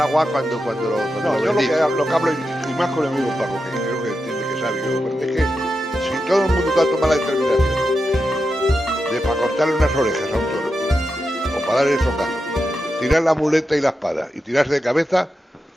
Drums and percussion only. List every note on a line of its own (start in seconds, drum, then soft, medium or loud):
5.39 bodhran medium
5.57 bodhran medium
5.94 bodhran medium
6.12 bodhran soft
6.49 bodhran medium
6.68 bodhran medium
7.04 bodhran medium
7.22 bodhran medium
7.59 bodhran loud
7.77 bodhran medium
8.14 bodhran medium
8.32 bodhran medium
8.69 bodhran medium
8.87 bodhran medium
9.06 bodhran medium
9.24 bodhran medium
9.43 bodhran medium
9.61 bodhran medium
9.80 bodhran medium
9.98 bodhran medium
10.35 bodhran medium
10.54 bodhran medium
10.91 bodhran medium
11.09 bodhran medium
11.45 bodhran medium
11.64 bodhran medium
12.01 bodhran medium
12.19 bodhran medium
12.56 bodhran medium
12.74 bodhran medium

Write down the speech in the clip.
agua cuando, cuando lo, cuando No, lo yo lo que, lo que hablo, y, y más con mi amigo Paco, que creo que entiende, que sabe, que comprende, es que si todo el mundo va a tomar la determinación de para cortarle unas orejas a un toro, o para darle el socazo, tirar la muleta y la espada y tirarse de cabeza,